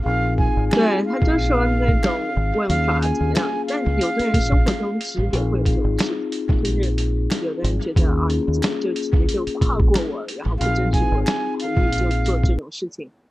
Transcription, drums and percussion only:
0.38 kick
0.71 finger snap, snare
1.22 kick
1.88 kick
2.03 finger snap, snare
2.70 closed hi-hat
3.02 closed hi-hat
3.35 finger snap, snare, closed hi-hat
3.68 closed hi-hat
4.01 closed hi-hat
4.19 closed hi-hat
4.34 kick, closed hi-hat
4.52 kick
4.66 finger snap, snare, closed hi-hat
5.01 closed hi-hat
5.33 closed hi-hat
5.66 kick, closed hi-hat
5.99 finger snap, snare, closed hi-hat
6.32 closed hi-hat
6.49 kick
6.65 closed hi-hat
6.83 closed hi-hat
6.98 closed hi-hat
7.30 finger snap, snare, closed hi-hat
7.64 closed hi-hat
7.96 kick, closed hi-hat
8.30 closed hi-hat
8.62 finger snap, snare, closed hi-hat
8.96 closed hi-hat
9.13 kick
9.29 closed hi-hat
9.47 closed hi-hat
9.61 kick, closed hi-hat
9.80 kick
9.94 finger snap, snare, closed hi-hat
10.28 closed hi-hat
10.61 closed hi-hat
10.93 kick, closed hi-hat
11.26 finger snap, snare, closed hi-hat
11.60 closed hi-hat
11.77 kick
11.92 closed hi-hat
12.11 closed hi-hat
12.26 closed hi-hat
12.44 kick

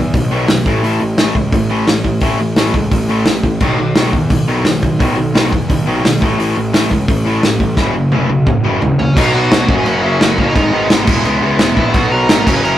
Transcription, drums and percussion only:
0.14 kick, open hi-hat
0.48 snare, open hi-hat
0.66 kick
0.84 open hi-hat
1.18 snare, open hi-hat
1.35 kick
1.52 kick, open hi-hat
1.87 snare, open hi-hat
2.04 kick
2.20 kick, open hi-hat
2.56 snare, open hi-hat
2.74 kick
2.92 kick, open hi-hat
3.25 snare, open hi-hat
3.43 kick
3.60 kick, crash
3.95 snare, open hi-hat
4.13 kick
4.30 kick, open hi-hat
4.65 snare, open hi-hat
4.83 kick
5.00 kick, open hi-hat
5.35 snare, open hi-hat
5.53 kick
5.70 kick, open hi-hat
6.05 snare, open hi-hat
6.22 kick
6.40 open hi-hat
6.74 snare, open hi-hat
6.91 kick
7.08 kick, open hi-hat
7.43 snare, open hi-hat
7.60 kick
7.77 kick, snare
8.12 high tom
8.47 kick, mid tom
8.64 mid tom
8.82 floor tom
9.00 floor tom
9.17 kick, crash
9.51 snare, crash
9.69 kick
9.86 crash
10.21 snare, crash
10.38 kick
10.56 kick, crash
10.90 snare, crash
11.07 kick, crash
11.25 crash
11.59 snare, crash
11.77 kick
11.94 kick, crash
12.29 snare, crash
12.47 kick, crash
12.65 crash

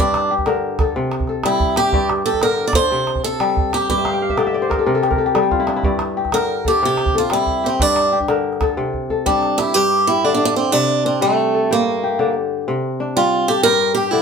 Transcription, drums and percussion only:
0.14 calabash click
0.30 calabash click
0.38 calabash thump, calabash click
0.46 calabash click
0.55 calabash click
0.79 calabash thump, calabash click
0.96 calabash click
1.12 calabash click
1.20 calabash thump
1.27 calabash click
1.44 calabash click
1.52 calabash click
1.60 calabash thump, calabash click
1.69 calabash click
1.76 calabash click
1.84 calabash click
1.93 calabash thump, calabash click
2.10 calabash click
2.33 calabash thump, calabash click
2.42 calabash click
2.73 calabash thump, calabash click
2.90 calabash click
3.07 calabash click
3.15 calabash thump
3.40 calabash click
3.57 calabash thump
3.73 calabash click
3.82 calabash click
3.89 calabash thump, calabash click
4.05 calabash click
4.29 calabash thump, calabash click
4.38 calabash click
4.47 calabash click
4.71 calabash thump, calabash click
4.87 calabash click
5.03 calabash click
5.11 calabash thump
5.35 calabash click
5.51 calabash thump
5.67 calabash click
5.75 calabash click
5.83 calabash thump, calabash click
5.99 calabash click
6.25 calabash thump, calabash click
6.32 calabash click
6.41 calabash click
6.65 calabash thump
6.81 calabash click
6.97 calabash click
7.06 calabash thump
7.30 calabash click
7.46 calabash thump
7.71 calabash click
7.80 calabash thump, calabash click
7.96 calabash click
8.20 calabash thump
8.28 calabash click
8.53 calabash click
8.61 calabash thump, calabash click
8.70 calabash click
8.94 calabash thump
9.10 calabash thump
9.26 calabash thump
9.43 calabash click
9.59 calabash click

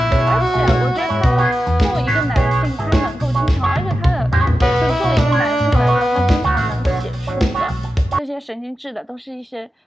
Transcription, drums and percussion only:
0.12 kick, closed hi-hat
0.27 closed hi-hat
0.40 open hi-hat
0.55 closed hi-hat
0.67 kick, snare, closed hi-hat
0.83 closed hi-hat
0.96 open hi-hat
1.10 closed hi-hat
1.23 kick, closed hi-hat
1.38 closed hi-hat
1.52 open hi-hat
1.67 closed hi-hat
1.79 kick, snare, closed hi-hat
1.95 closed hi-hat
2.08 open hi-hat
2.22 closed hi-hat
2.36 kick, closed hi-hat
2.51 closed hi-hat
2.65 open hi-hat
2.80 closed hi-hat
2.92 kick, snare, closed hi-hat
3.07 closed hi-hat
3.20 open hi-hat
3.34 closed hi-hat
3.48 kick, snare
3.76 high tom
3.91 high tom
4.04 kick, mid tom
4.33 floor tom
4.47 floor tom
4.60 kick, crash
4.76 closed hi-hat
4.89 open hi-hat
5.04 closed hi-hat
5.17 kick, snare, closed hi-hat
5.32 closed hi-hat
5.45 open hi-hat
5.59 closed hi-hat
5.72 kick, closed hi-hat
5.87 closed hi-hat
6.01 open hi-hat
6.16 closed hi-hat
6.28 kick, snare, closed hi-hat
6.44 closed hi-hat
6.57 open hi-hat
6.72 closed hi-hat
6.85 kick, closed hi-hat
7.00 closed hi-hat
7.13 open hi-hat
7.28 closed hi-hat
7.41 kick, snare, closed hi-hat
7.56 closed hi-hat
7.69 open hi-hat
7.83 closed hi-hat
7.97 kick, closed hi-hat
8.11 closed hi-hat

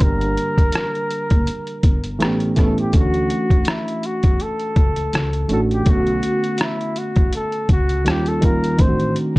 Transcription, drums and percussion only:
0.00 kick, closed hi-hat
0.21 closed hi-hat
0.37 closed hi-hat
0.58 kick, closed hi-hat
0.72 cross-stick, closed hi-hat
0.95 closed hi-hat
1.10 closed hi-hat
1.30 kick, closed hi-hat
1.47 closed hi-hat
1.67 closed hi-hat
1.83 kick, closed hi-hat
2.04 closed hi-hat
2.20 cross-stick, closed hi-hat
2.40 closed hi-hat
2.56 kick, cross-stick, closed hi-hat
2.78 closed hi-hat
2.93 kick, closed hi-hat
3.14 closed hi-hat
3.30 closed hi-hat
3.50 kick, closed hi-hat
3.65 cross-stick, closed hi-hat
3.88 closed hi-hat
4.03 closed hi-hat
4.23 kick, closed hi-hat
4.40 closed hi-hat
4.60 closed hi-hat
4.76 kick, closed hi-hat
4.96 closed hi-hat
5.13 cross-stick, closed hi-hat
5.33 closed hi-hat
5.49 closed hi-hat
5.71 closed hi-hat
5.86 kick, closed hi-hat
6.07 closed hi-hat
6.23 closed hi-hat
6.44 closed hi-hat
6.58 cross-stick, closed hi-hat
6.81 closed hi-hat
6.96 closed hi-hat
7.16 kick, closed hi-hat
7.33 closed hi-hat
7.52 closed hi-hat
7.69 kick, closed hi-hat
7.89 closed hi-hat
8.06 cross-stick, closed hi-hat
8.26 closed hi-hat
8.42 kick, closed hi-hat
8.64 closed hi-hat
8.79 kick, closed hi-hat
9.00 closed hi-hat
9.16 closed hi-hat

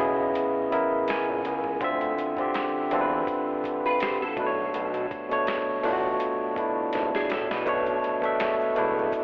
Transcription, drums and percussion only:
0.35 closed hi-hat
0.72 closed hi-hat
1.08 snare, closed hi-hat
1.45 closed hi-hat
1.64 kick
1.81 kick, closed hi-hat
2.01 closed hi-hat
2.18 closed hi-hat
2.37 kick, closed hi-hat
2.54 snare, closed hi-hat
2.91 closed hi-hat
3.27 kick, closed hi-hat
3.64 kick, closed hi-hat
4.00 snare, closed hi-hat
4.37 kick, closed hi-hat
4.74 closed hi-hat
4.94 closed hi-hat
5.11 kick, closed hi-hat
5.31 closed hi-hat
5.47 snare, closed hi-hat
5.84 open hi-hat
6.20 closed hi-hat
6.56 kick, closed hi-hat
6.93 snare, closed hi-hat
7.15 snare
7.30 snare, closed hi-hat
7.51 snare
7.66 kick, closed hi-hat, shaker
7.86 closed hi-hat, shaker
8.04 closed hi-hat
8.22 kick, closed hi-hat, shaker
8.40 finger snap, snare, closed hi-hat, shaker
8.60 shaker
8.75 closed hi-hat, shaker
8.98 shaker
9.12 kick, closed hi-hat, shaker

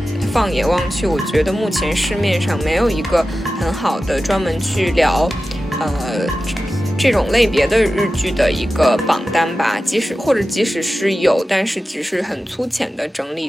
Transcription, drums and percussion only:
0.07 cabasa
0.22 open hi-hat, low conga, cabasa
0.34 kick, open hi-hat, cabasa
0.50 open hi-hat
0.63 cabasa
0.78 finger snap, kick, open hi-hat, low conga, cabasa, low woodblock
0.91 open hi-hat, cabasa
1.06 high conga
1.19 high conga, cabasa, low woodblock
1.34 kick, open hi-hat, low conga, cabasa
1.47 open hi-hat, muted conga, cabasa
1.63 high conga
1.76 kick, cabasa, low woodblock
1.92 open hi-hat, cabasa
2.04 finger snap, open hi-hat, cabasa
2.19 high conga
2.33 cabasa
2.48 open hi-hat, cabasa
2.60 kick, open hi-hat, cabasa
2.76 open hi-hat
2.90 cabasa
3.05 finger snap, kick, open hi-hat, cabasa, low woodblock
3.17 open hi-hat, cabasa
3.32 muted conga, high conga
3.45 muted conga, high conga, cabasa, low woodblock
3.60 kick, open hi-hat, low conga, cabasa
3.74 open hi-hat, cabasa
3.90 open hi-hat
4.02 kick, high conga, cabasa
4.18 open hi-hat, cabasa
4.31 finger snap, open hi-hat, cabasa
4.46 kick
4.59 cabasa
4.74 open hi-hat, low conga, cabasa
4.87 kick, open hi-hat, cabasa
5.03 open hi-hat
5.16 cabasa
5.31 finger snap, kick, open hi-hat, low conga, cabasa, low woodblock
5.44 open hi-hat, cabasa
5.59 high conga
5.72 high conga, cabasa, low woodblock
5.87 kick, open hi-hat, low conga, cabasa
6.00 open hi-hat, muted conga, cabasa
6.17 high conga
6.28 kick, cabasa, low woodblock
6.44 open hi-hat, cabasa
6.57 finger snap, open hi-hat, cabasa
6.73 high conga
6.86 cabasa
7.00 open hi-hat, cabasa
7.13 kick, open hi-hat, cabasa
7.29 open hi-hat
7.42 high conga, cabasa
7.57 finger snap, kick, open hi-hat, low conga, cabasa, low woodblock
7.70 open hi-hat, cabasa
7.85 open hi-hat, muted conga, high conga
7.98 muted conga, high conga, cabasa, low woodblock
8.14 kick, open hi-hat, low conga, cabasa
8.26 open hi-hat, cabasa
8.42 open hi-hat
8.55 kick, high conga, cabasa
8.71 open hi-hat, cabasa
8.83 cross-stick, open hi-hat, cabasa
8.98 cross-stick, open hi-hat, high conga
9.12 cabasa
9.27 cross-stick, open hi-hat, low conga, cabasa
9.40 cabasa
9.69 cabasa
9.85 cabasa
9.97 cabasa
10.12 high conga
10.24 high conga, cabasa
10.40 low conga, cabasa
10.52 muted conga, cabasa
10.68 high conga
10.82 cabasa
10.98 cabasa
11.11 cabasa
11.25 high conga

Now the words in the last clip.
放眼望去，我觉得目前市面上没有一个很好的专门去聊，呃。这种类别的日剧的一个榜单吧，即使或者即使是有，但是只是很粗浅的整理。